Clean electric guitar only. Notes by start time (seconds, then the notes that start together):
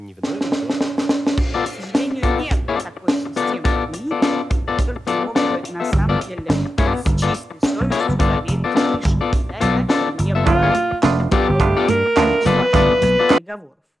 1.38 muted clean electric guitar stroke
1.54 B3 F4 A4 D5
1.66 muted clean electric guitar stroke
1.83 muted clean electric guitar stroke
1.94 muted clean electric guitar stroke
2.11 muted clean electric guitar stroke
2.22 B3 F4 A4 D5
2.40 muted clean electric guitar stroke
2.51 muted clean electric guitar stroke
2.68 B3 F4 A4 D5
2.79 muted clean electric guitar stroke
2.97 muted clean electric guitar stroke
3.25 muted clean electric guitar stroke
3.36 B3 F4 A4 D5
3.54 muted clean electric guitar stroke
3.64 B3 F4 A4 D5
3.93 muted clean electric guitar stroke
4.11 B3 F4 A4 D5
4.22 B3 F4 A4 D5
4.50 muted clean electric guitar stroke
4.68 B3 F4 A4 D5
4.79 muted clean electric guitar stroke
4.96 muted clean electric guitar stroke
5.07 B3 F4 A4 D5
5.24 muted clean electric guitar stroke
5.35 B3 F4 A4 D5
5.63 muted clean electric guitar stroke
5.80 B3 F4 A4 E5
5.92 muted clean electric guitar stroke
6.09 B3 F4 A4 D5
6.20 muted clean electric guitar stroke
6.38 muted clean electric guitar stroke
6.48 muted clean electric guitar stroke
6.66 muted clean electric guitar stroke
6.78 B3 F4 A4 D5
6.94 muted clean electric guitar stroke
7.05 muted clean electric guitar stroke
7.22 B3 F4 A4 D5
7.34 muted clean electric guitar stroke
7.51 muted clean electric guitar stroke
7.79 muted clean electric guitar stroke
7.91 B3 F4 A4 D5
8.08 muted clean electric guitar stroke
8.19 B3 F4 A4 D5
8.48 muted clean electric guitar stroke
8.64 B3 F4 A4 D5
8.75 B3 F4 A4 D5
9.03 muted clean electric guitar stroke
9.21 B3 F4 A4 D5
9.49 muted clean electric guitar stroke
9.61 B3 F4 A4 D5
9.78 muted clean electric guitar stroke
9.89 B3 F4 A4 D5
10.18 muted clean electric guitar stroke
10.35 B3 F4 A4 E5
10.63 B3 F4 A4 D5
10.74 muted clean electric guitar stroke
10.91 muted clean electric guitar stroke
11.03 muted clean electric guitar stroke
11.20 muted clean electric guitar stroke
11.32 B3 F4 A4 D5
11.49 muted clean electric guitar stroke
11.61 muted clean electric guitar stroke
11.77 B3 F4 A4 D5
11.89 muted clean electric guitar stroke
12.06 muted clean electric guitar stroke
12.34 muted clean electric guitar stroke
12.45 B3 F4 A4 D5
12.62 muted clean electric guitar stroke
12.74 B3 F4 A4 D5
13.02 muted clean electric guitar stroke
13.19 B3 F4 A4 D5
13.30 B3 F4 A4 D5